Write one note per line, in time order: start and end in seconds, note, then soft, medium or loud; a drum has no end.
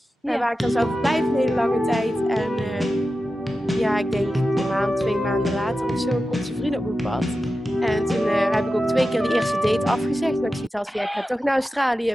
0.60 0.70 E1 loud
0.60 2.33 B3 medium
0.60 2.33 E4 medium
0.60 2.33 G4 medium
0.60 kick loud
0.82 0.92 E2 medium
0.82 1.06 B4 loud
0.82 kick medium
1.04 1.14 E1 loud
1.04 1.48 A4 loud
1.04 snare loud
1.26 1.36 E1 loud
1.48 1.58 E1 loud
1.48 1.72 G4 medium
1.48 kick medium
1.70 1.80 E1 medium
1.70 2.16 A4 loud
1.81 1.91 E1 loud
1.92 2.02 G1 loud
1.92 snare loud
2.14 2.24 E1 medium
2.14 2.36 G4 medium
2.36 2.46 G1 loud
2.36 4.09 B3 medium
2.36 4.09 D4 medium
2.36 4.09 G4 medium
2.36 2.78 B4 medium
2.36 kick loud
2.58 2.69 G2 loud
2.58 kick medium
2.80 2.91 G1 loud
2.80 snare loud
3.03 3.13 G1 medium
3.25 3.35 G1 loud
3.47 3.57 G1 loud
3.47 kick medium
3.58 3.68 G1 medium
3.69 3.79 B1 medium
3.69 snare loud
3.91 4.01 G1 loud
4.13 4.23 C2 loud
4.13 5.86 C4 medium
4.13 5.86 E4 medium
4.13 5.86 G4 medium
4.13 kick loud
4.35 4.45 C3 loud
4.35 4.59 G4 medium
4.35 kick medium
4.57 4.67 C2 loud
4.57 5.01 D5 loud
4.57 snare loud
4.79 4.89 C2 loud
5.01 5.11 C2 loud
5.01 5.63 C5 loud
5.01 kick medium
5.23 5.33 C2 medium
5.34 5.44 C2 loud
5.45 5.55 E2 medium
5.45 snare loud
5.67 5.77 C2 medium
5.67 6.30 B4 medium
5.89 5.99 B1 loud
5.89 7.62 B3 medium
5.89 7.62 D#4 medium
5.89 7.62 F#4 medium
5.89 kick loud
6.11 6.21 B2 loud
6.11 kick medium
6.33 6.44 B1 loud
6.33 snare loud
6.55 6.66 B1 loud
6.77 6.88 B1 loud
7.00 7.10 B1 loud
7.00 kick medium
7.10 7.21 B1 medium
7.22 7.32 D#2 medium
7.22 snare loud
7.44 7.54 B1 medium
7.44 kick medium
7.65 7.76 E1 medium
7.65 9.39 B3 medium
7.65 9.39 E4 medium
7.65 9.39 G4 medium
7.65 kick loud
7.88 7.98 E2 medium
7.88 8.08 G4 medium
7.88 kick medium
8.10 8.20 E1 loud
8.10 8.56 D5 loud
8.10 snare loud
8.32 8.42 E1 loud
8.54 8.64 E1 loud
8.54 9.20 E5 loud
8.54 kick medium
8.76 8.86 E1 medium
8.87 8.97 E1 loud
8.98 9.08 G1 loud
8.98 snare loud
9.20 9.30 E1 medium
9.20 9.82 D5 loud
9.42 9.52 G1 loud
9.42 10.67 B3 medium
9.42 10.67 D4 medium
9.42 10.67 G4 medium
9.42 kick loud
9.64 9.74 G2 loud
9.64 kick medium
9.86 9.96 G1 loud
9.86 snare loud
10.09 10.19 G1 medium
10.31 10.41 G1 medium
10.52 10.63 G1 loud
10.52 kick medium
10.64 10.67 G1 loud